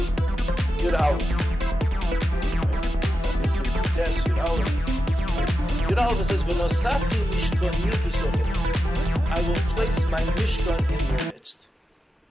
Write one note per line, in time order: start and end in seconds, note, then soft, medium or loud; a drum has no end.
0.00 11.30 E3 medium
0.00 5.09 B3 medium
0.00 11.30 E4 medium
0.00 11.30 B4 medium
0.00 6.09 E5 medium
0.00 sub drop medium
0.07 0.14 E1 medium
0.07 closed hi-hat medium
0.18 0.27 E4 medium
0.18 0.32 B4 loud
0.18 kick loud
0.18 closed hi-hat medium
0.28 0.35 E1 medium
0.28 0.35 G3 medium
0.28 closed hi-hat soft
0.38 0.45 E1 loud
0.38 0.42 B3 medium
0.38 open hi-hat loud
0.48 0.55 E1 loud
0.48 0.55 F3 medium
0.48 0.58 C5 medium
0.48 closed hi-hat medium
0.58 0.68 F3 medium
0.58 kick loud
0.58 clap loud
0.58 closed hi-hat medium
0.69 0.76 E1 medium
0.69 0.87 A4 loud
0.69 closed hi-hat soft
0.79 0.86 E1 loud
0.79 open hi-hat loud
0.89 0.96 E1 loud
0.89 0.93 E4 medium
0.89 closed hi-hat medium
0.99 1.09 E4 medium
0.99 kick loud
0.99 closed hi-hat medium
1.09 1.16 A1 medium
1.09 1.16 E3 medium
1.09 1.23 E4 loud
1.09 closed hi-hat soft
1.20 1.27 D1 loud
1.20 open hi-hat loud
1.30 1.37 A1 loud
1.30 1.40 F3 medium
1.30 closed hi-hat medium
1.40 1.50 F3 medium
1.40 1.49 A4 medium
1.40 kick loud
1.40 clap loud
1.40 closed hi-hat medium
1.50 1.57 E1 medium
1.50 1.54 E3 loud
1.50 closed hi-hat soft
1.60 1.67 E1 loud
1.60 1.70 E4 medium
1.60 1.70 C5 medium
1.60 open hi-hat loud
1.71 1.78 E1 medium
1.71 closed hi-hat medium
1.81 1.88 E3 loud
1.81 1.95 A4 loud
1.81 kick loud
1.81 closed hi-hat medium
1.91 1.98 E1 medium
1.91 2.03 G3 medium
1.91 closed hi-hat soft
2.01 2.08 E1 loud
2.01 2.11 E3 medium
2.01 open hi-hat loud
2.11 2.18 E1 medium
2.11 2.18 E4 loud
2.11 2.21 B4 medium
2.11 closed hi-hat medium
2.22 2.44 F3 loud
2.22 kick loud
2.22 clap loud
2.22 closed hi-hat medium
2.32 2.39 E1 medium
2.32 2.50 G4 loud
2.32 closed hi-hat soft
2.42 2.49 E1 loud
2.42 2.49 E4 loud
2.42 open hi-hat loud
2.52 2.59 E1 loud
2.52 2.64 E3 loud
2.52 closed hi-hat medium
2.62 2.72 E4 medium
2.62 kick loud
2.62 closed hi-hat medium
2.73 2.80 D1 medium
2.73 2.79 G3 medium
2.73 2.87 E4 medium
2.73 closed hi-hat soft
2.83 2.90 D1 loud
2.83 2.87 B3 medium
2.83 open hi-hat loud
2.93 3.00 D1 loud
2.93 closed hi-hat medium
3.03 3.15 F3 medium
3.03 3.13 G4 medium
3.03 kick loud
3.03 clap loud
3.03 closed hi-hat medium
3.13 3.21 E1 medium
3.13 3.25 E3 medium
3.13 closed hi-hat soft
3.24 3.31 E1 loud
3.24 3.31 E4 loud
3.24 3.33 B4 medium
3.24 open hi-hat loud
3.34 3.41 E1 medium
3.34 closed hi-hat medium
3.44 3.54 E4 medium
3.44 3.58 G4 loud
3.44 kick loud
3.44 closed hi-hat soft
3.54 3.61 E1 medium
3.54 3.61 G3 medium
3.54 closed hi-hat soft
3.65 3.72 E1 loud
3.65 3.69 B3 medium
3.65 open hi-hat loud
3.75 3.82 E1 medium
3.75 3.82 F3 medium
3.75 3.84 A4 medium
3.75 closed hi-hat soft
3.85 3.95 F3 medium
3.85 kick loud
3.85 clap loud
3.85 closed hi-hat soft
3.95 4.02 E1 medium
3.95 4.14 E4 medium
3.95 closed hi-hat soft
4.05 4.12 E1 loud
4.05 open hi-hat loud
4.16 4.23 E1 loud
4.16 4.20 E4 medium
4.16 closed hi-hat medium
4.26 4.35 E4 medium
4.26 kick loud
4.26 closed hi-hat medium
4.36 4.43 A1 medium
4.36 4.43 E3 medium
4.36 4.50 E4 medium
4.36 closed hi-hat soft
4.46 4.53 D1 loud
4.46 open hi-hat loud
4.56 4.63 A1 medium
4.56 4.66 G3 loud
4.56 closed hi-hat medium
4.67 4.71 E3 medium
4.67 4.76 D4 medium
4.67 kick loud
4.67 clap loud
4.67 closed hi-hat soft
4.77 4.84 E1 medium
4.77 4.86 E3 medium
4.77 closed hi-hat soft
4.87 4.94 E1 loud
4.87 4.91 E3 medium
4.87 4.96 C4 medium
4.87 open hi-hat loud
4.97 5.04 E1 medium
4.97 closed hi-hat medium
5.07 5.14 E3 loud
5.07 11.30 G3 medium
5.07 5.21 E4 loud
5.07 kick loud
5.07 closed hi-hat medium
5.18 5.25 E1 medium
5.18 5.29 G3 medium
5.18 closed hi-hat soft
5.28 5.35 E1 loud
5.28 5.38 E3 medium
5.28 open hi-hat loud
5.38 5.45 E1 medium
5.38 5.45 E4 loud
5.38 5.47 F4 medium
5.38 closed hi-hat soft
5.48 5.70 F3 loud
5.48 kick loud
5.48 clap loud
5.48 closed hi-hat medium
5.58 5.65 E1 medium
5.58 5.77 D4 loud
5.58 closed hi-hat soft
5.69 5.76 E1 loud
5.69 5.75 E4 loud
5.69 open hi-hat loud
5.79 5.86 E1 loud
5.79 5.91 E3 loud
5.79 closed hi-hat medium
5.89 5.99 E4 medium
5.89 kick loud
5.89 closed hi-hat medium
5.99 6.06 D1 medium
5.99 6.06 G3 medium
5.99 6.13 B3 medium
5.99 closed hi-hat soft
6.07 6.16 D1 loud
6.07 6.14 B3 medium
6.07 11.30 A5 medium
6.07 open hi-hat loud
6.20 6.27 D1 medium
6.20 closed hi-hat medium
6.30 6.42 F3 medium
6.30 6.39 D4 medium
6.30 kick loud
6.30 clap loud
6.30 closed hi-hat medium
6.40 6.47 E1 medium
6.40 6.52 E3 medium
6.40 closed hi-hat soft
6.50 6.57 E1 loud
6.50 6.57 E4 loud
6.50 6.60 F4 medium
6.50 open hi-hat loud
6.60 6.67 E1 medium
6.60 closed hi-hat medium
6.71 6.80 E4 medium
6.71 6.85 B4 loud
6.71 kick loud
6.71 closed hi-hat medium
6.81 6.88 E1 medium
6.81 6.88 G3 medium
6.81 closed hi-hat soft
6.91 6.98 E1 loud
6.91 6.95 B3 medium
6.91 open hi-hat loud
7.01 7.08 E1 medium
7.01 7.08 F3 medium
7.01 7.11 C5 medium
7.01 closed hi-hat medium
7.12 7.21 F3 medium
7.12 kick loud
7.12 clap loud
7.12 closed hi-hat medium
7.22 7.29 E1 medium
7.22 7.40 A4 loud
7.22 closed hi-hat soft
7.32 7.39 E1 loud
7.32 open hi-hat loud
7.42 7.49 E1 loud
7.42 7.46 E4 medium
7.42 closed hi-hat medium
7.52 7.62 E4 medium
7.52 kick loud
7.52 closed hi-hat medium
7.62 7.70 A1 medium
7.62 7.69 E3 medium
7.62 7.76 E4 medium
7.62 closed hi-hat soft
7.73 7.80 D1 loud
7.73 7.77 D3 loud
7.73 open hi-hat loud
7.83 7.90 A1 medium
7.83 7.93 F3 medium
7.83 closed hi-hat medium
7.93 8.03 F3 medium
7.93 8.02 A4 medium
7.93 kick loud
7.93 clap loud
7.93 closed hi-hat medium
8.03 8.10 E1 medium
8.03 8.07 E3 loud
8.03 closed hi-hat soft
8.14 8.21 E1 loud
8.14 8.23 E4 medium
8.14 8.23 C5 medium
8.14 open hi-hat loud
8.24 8.31 E1 medium
8.24 closed hi-hat medium
8.34 8.41 E3 loud
8.34 8.48 A4 loud
8.34 kick loud
8.34 closed hi-hat medium
8.44 8.51 E1 medium
8.44 8.56 G3 medium
8.44 closed hi-hat soft
8.54 8.61 E1 loud
8.54 8.64 E3 medium
8.54 open hi-hat loud
8.64 8.72 E1 loud
8.64 8.71 E4 loud
8.64 8.74 B4 medium
8.64 closed hi-hat medium
8.75 8.97 F3 loud
8.75 kick loud
8.75 clap loud
8.75 closed hi-hat medium
8.85 8.92 E1 medium
8.85 9.04 G4 medium
8.85 closed hi-hat soft
8.95 9.02 E1 loud
8.95 9.02 E4 loud
8.95 open hi-hat loud
9.05 9.12 E1 loud
9.05 9.17 E3 loud
9.05 closed hi-hat medium
9.16 9.25 E4 medium
9.16 kick loud
9.16 closed hi-hat medium
9.26 9.33 D1 medium
9.26 9.33 G3 medium
9.26 9.40 E4 loud
9.26 closed hi-hat soft
9.36 9.43 D1 loud
9.36 9.40 B3 medium
9.36 open hi-hat loud
9.46 9.53 D1 loud
9.46 closed hi-hat medium
9.56 9.68 F3 medium
9.56 9.66 G4 medium
9.56 kick loud
9.56 clap loud
9.56 closed hi-hat medium
9.67 9.74 E1 medium
9.67 9.78 E3 medium
9.67 closed hi-hat soft
9.77 9.84 E1 loud
9.77 9.84 E4 loud
9.77 9.86 B4 medium
9.77 open hi-hat loud
9.87 9.94 E1 medium
9.87 closed hi-hat medium
9.97 10.07 E4 medium
9.97 10.11 B4 loud
9.97 kick loud
9.97 closed hi-hat medium
10.07 10.14 E1 medium
10.07 10.14 G3 medium
10.07 closed hi-hat soft
10.18 10.25 E1 loud
10.18 10.22 B3 medium
10.18 open hi-hat loud
10.28 10.35 E1 loud
10.28 10.35 F3 medium
10.28 10.37 C5 medium
10.28 closed hi-hat medium
10.38 10.48 F3 medium
10.38 kick loud
10.38 clap loud
10.38 closed hi-hat medium
10.48 10.55 E1 medium
10.48 10.67 A4 loud
10.48 closed hi-hat soft
10.58 10.65 E1 loud
10.58 open hi-hat loud
10.69 10.76 E1 loud
10.69 10.73 E4 medium
10.69 closed hi-hat medium
10.79 10.89 E4 medium
10.79 kick loud
10.79 closed hi-hat medium
10.79 swell medium
10.89 10.96 G1 medium
10.89 10.96 E3 medium
10.89 11.03 E4 medium
10.89 closed hi-hat soft
10.99 11.06 G1 loud
10.99 open hi-hat loud
11.09 11.16 G1 medium
11.09 11.16 D3 medium
11.09 closed hi-hat medium
11.20 11.29 E3 medium
11.20 11.29 E4 medium
11.20 clap loud
11.20 closed hi-hat medium